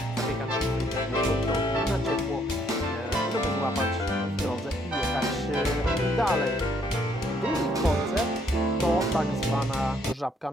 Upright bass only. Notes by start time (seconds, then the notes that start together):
Already playing: A#1
0.28 A1
0.61 B1
0.92 A1
1.23 G1
1.54 A1
1.86 B1
2.06 muted upright bass stroke
2.18 C#2
2.48 E2
2.68 muted upright bass stroke
2.80 F2
3.12 A2
3.43 G2
3.75 F2
4.07 G2
4.38 F2
4.71 E2
5.02 D2
5.34 C2
5.65 A1
5.96 B1
6.27 C2
6.58 G1
6.90 A#1
7.22 C2
7.53 C#2
7.84 F2
8.05 muted upright bass stroke
8.16 E2
8.35 muted upright bass stroke
8.48 D2
8.79 C#2
8.89 C2
9.00 A1
9.11 C2
9.42 A#1
9.74 C2
10.04 A1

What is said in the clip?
zapiekanki, frytki, hot dogi na ciepło, e, żeby złapać w drodze i jechać dalej. Drugi koncept to tak zwana żabka